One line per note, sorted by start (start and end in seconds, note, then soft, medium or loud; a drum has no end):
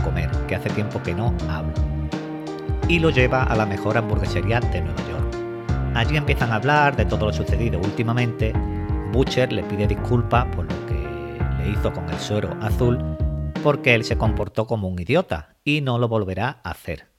0.00 0.25 C2 loud
0.00 0.68 C2 medium
0.00 1.39 C3 medium
0.00 2.80 A#3 medium
0.00 1.39 F4 medium
0.00 2.81 D5 medium
0.32 1.41 D3 medium
0.32 kick loud
0.32 closed hi-hat medium
0.69 1.41 C2 medium
0.69 snare loud
0.69 closed hi-hat loud
0.91 closed hi-hat medium
1.05 1.41 F3 medium
1.05 closed hi-hat medium
1.27 1.38 F2 medium
1.27 kick loud
1.39 1.68 D#2 loud
1.39 2.81 D#4 medium
1.39 2.83 D#4 medium
1.39 4.23 G5 medium
1.39 closed hi-hat medium
1.76 2.05 D2 loud
1.76 kick loud
1.76 closed hi-hat medium
2.12 2.83 D#3 medium
2.12 snare loud
2.12 closed hi-hat medium
2.47 2.83 G4 medium
2.47 closed hi-hat medium
2.69 kick medium
2.82 3.11 F1 loud
2.82 3.54 G#2 loud
2.82 4.25 F3 medium
2.82 4.25 G#3 medium
2.82 4.25 D#4 medium
2.82 3.50 G#4 medium
2.82 kick loud
2.82 closed hi-hat medium
3.18 4.26 D#3 medium
3.18 kick loud
3.18 closed hi-hat medium
3.41 kick loud
3.54 4.27 G#2 medium
3.54 3.86 G4 medium
3.54 snare loud
3.54 closed hi-hat loud
3.77 closed hi-hat medium
3.90 4.26 G#3 medium
3.90 4.22 G#4 medium
3.90 snare soft
3.90 closed hi-hat medium
4.12 4.23 G#1 medium
4.12 kick loud
4.25 4.54 G1 loud
4.25 4.95 A#2 medium
4.25 5.68 G3 medium
4.25 5.68 D4 medium
4.25 7.09 F4 medium
4.25 5.68 A#4 medium
4.25 closed hi-hat medium
4.62 4.90 F1 loud
4.62 4.81 G4 medium
4.62 kick loud
4.62 closed hi-hat medium
4.97 5.69 A#2 medium
4.97 snare loud
4.97 closed hi-hat loud
5.19 kick medium
5.32 5.69 F4 medium
5.32 closed hi-hat medium
5.68 6.40 C2 medium
5.68 5.97 C2 loud
5.68 7.10 C3 medium
5.68 7.08 A#3 medium
5.68 8.52 D5 medium
5.68 kick loud
5.68 closed hi-hat medium
6.03 7.12 D3 medium
6.03 kick medium
6.03 closed hi-hat medium
6.27 kick loud
6.40 7.12 C2 medium
6.40 snare loud
6.40 closed hi-hat loud
6.62 closed hi-hat medium
6.76 7.12 F3 medium
6.76 closed hi-hat medium
6.98 7.09 F2 medium
6.98 kick loud
7.09 7.40 D#2 loud
7.09 8.52 A#3 medium
7.09 8.52 D#4 medium
7.09 8.55 D#4 medium
7.09 8.52 G4 medium
7.09 closed hi-hat medium
7.34 snare soft
7.47 7.76 D2 medium
7.47 kick loud
7.47 closed hi-hat medium
7.83 8.55 D#3 medium
7.83 snare loud
7.83 closed hi-hat medium
8.18 8.55 G4 medium
8.18 closed hi-hat medium
8.40 kick medium
8.54 8.83 F1 loud
8.54 9.25 G#2 loud
8.54 9.22 G#4 medium
8.54 kick loud
8.89 9.98 D#3 medium
8.89 kick loud
9.13 kick loud
9.27 9.98 G#2 medium
9.27 9.59 G4 medium
9.27 snare loud
9.62 9.98 G#3 medium
9.62 9.94 G#4 medium
9.62 snare soft
9.84 9.95 G#1 medium
9.84 kick loud
9.97 10.26 G1 loud
9.97 10.67 A#2 medium
10.33 10.62 F1 loud
10.33 10.52 G4 medium
10.33 kick loud
10.68 11.40 A#2 medium
10.68 snare loud
10.90 kick medium
11.04 11.40 F4 medium
11.40 12.11 C2 medium
11.40 11.68 C2 loud
11.40 kick loud
11.75 12.83 D3 medium
11.75 kick medium
12.12 12.84 C2 medium
12.12 snare loud
12.48 12.83 F3 medium
12.70 12.81 F2 medium
12.70 kick loud
12.83 13.11 D#2 loud
12.83 14.26 D#4 medium
13.20 13.47 D2 loud
13.20 kick loud
13.55 14.26 D#3 medium
13.55 snare loud
13.90 14.26 G4 medium
14.12 kick medium
14.25 14.43 F1 loud
14.25 14.43 G#2 loud
14.25 14.43 G#4 medium
14.25 kick loud